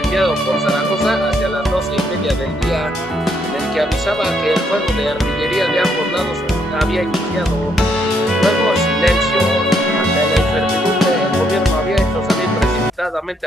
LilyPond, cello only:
\new Staff \with { instrumentName = "Cello" } { \clef bass \time 4/4 \key fis \minor \tempo 4 = 93 d,8 r16 d16 r8 d,8 r8 d,8 r16 fis,16 d,16 dis,16 | e,8 r16 e,16 r8 cis,8. r16 e,8 r8 cis,8 | d,8 r16 d16 r8 d,8 e,8 gis,8 r16 e,16 e,16 eis,16 | fis,8 r16 fis,16 r8 e,8. r16 fis,8 r8 eis,8 |
fis,8 r16 fis16 r8 fis,8 r8 fis,8 r16 a,16 b,16 ais,16 | }